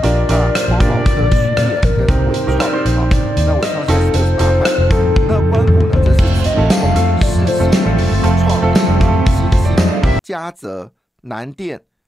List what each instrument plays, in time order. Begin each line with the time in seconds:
0.03 fingered electric bass A#1, grand piano A#2 D4 F4 G4 A#4, soft synth lead D5, closed hi-hat
0.29 fingered electric bass A#1, grand piano D4 F4 G4 A#4, closed hi-hat
0.55 soft synth lead C5, cross-stick, closed hi-hat
0.68 fingered electric bass A#1
0.80 fingered electric bass A#2, grand piano D4 F4 G4 A#4, soft synth lead D5, kick, closed hi-hat
1.06 kick, closed hi-hat
1.19 fingered electric bass A#1
1.32 fingered electric bass A#2, kick, closed hi-hat
1.57 fingered electric bass A#2, cross-stick, closed hi-hat
1.83 fingered electric bass A#1, soft synth lead A#4, kick, closed hi-hat
1.96 fingered electric bass A#1
2.08 fingered electric bass C2, grand piano C3 C4 D#4 G4 A#4, soft synth lead C5, kick, closed hi-hat
2.34 closed hi-hat
2.47 fingered electric bass C2, grand piano C4 D#4 G4 A#4
2.60 soft synth lead D5, cross-stick, closed hi-hat
2.72 grand piano C4 D#4 G4 C5
2.85 fingered electric bass A#1, soft synth lead C5, closed hi-hat
3.11 soft synth lead D5, kick, closed hi-hat
3.37 fingered electric bass D#2, closed hi-hat
3.63 soft synth lead D#5, cross-stick, closed hi-hat
3.88 fingered electric bass F1, grand piano C4 D#4 F4 A4, soft synth lead A4, closed hi-hat
4.14 fingered electric bass F1, soft synth lead C5, closed hi-hat
4.39 fingered electric bass F1, grand piano C4 D#4 F4 A4, closed hi-hat
4.65 cross-stick, closed hi-hat
4.78 fingered electric bass F1
4.90 fingered electric bass F2, grand piano C4 D#4 F4 A4, soft synth lead A4, kick, closed hi-hat
5.16 kick, high tom
5.29 fingered electric bass F1, high tom
5.42 fingered electric bass F2
5.55 mid tom
5.67 fingered electric bass F2, mid tom
5.80 mid tom
5.93 fingered electric bass F1, soft synth lead C5, floor tom
6.06 fingered electric bass G1, floor tom
6.18 fingered electric bass F1, string machine F3 C4 A4, grand piano A3 C4 F4 A4, kick, crash
6.44 soft synth lead D#5, closed hi-hat
6.57 fingered electric bass A1, grand piano A3 C4 F4 A4
6.70 soft synth lead F5, snare, closed hi-hat, tambourine
6.83 fingered electric bass F1
6.95 fingered electric bass F2, grand piano A3 C4 F4 A4, closed hi-hat
7.21 soft synth lead D5, kick, closed hi-hat
7.34 fingered electric bass F2
7.47 soft synth lead C5, closed hi-hat
7.59 fingered electric bass F1, grand piano A3 C4 F4 A4
7.72 soft synth lead C5, snare, closed hi-hat, tambourine
7.84 fingered electric bass A1, grand piano A3 C4 F4 A4
7.98 fingered electric bass F1, open hi-hat
8.11 fingered electric bass G1
8.23 fingered electric bass F1, grand piano A3 C4 F4 A4, closed hi-hat
8.50 closed hi-hat
8.62 fingered electric bass F1, grand piano A3 C4 F4 A4
8.75 snare, closed hi-hat, tambourine
8.88 fingered electric bass F1
9.00 fingered electric bass F2, grand piano A3 C4 F4 G4, kick, closed hi-hat
9.08 grand piano A4
9.26 fingered electric bass F1, kick, closed hi-hat
9.52 fingered electric bass F1, grand piano A4 C5, kick, closed hi-hat
9.65 grand piano D5
9.77 fingered electric bass F2, grand piano C5 D#5, snare, closed hi-hat, tambourine
9.91 grand piano D5 F5
10.03 fingered electric bass C2, string machine C3 A#3 E4, grand piano C3 A#3 C4 E4 G4, soft synth lead E5, kick, open hi-hat
10.16 fingered electric bass A#1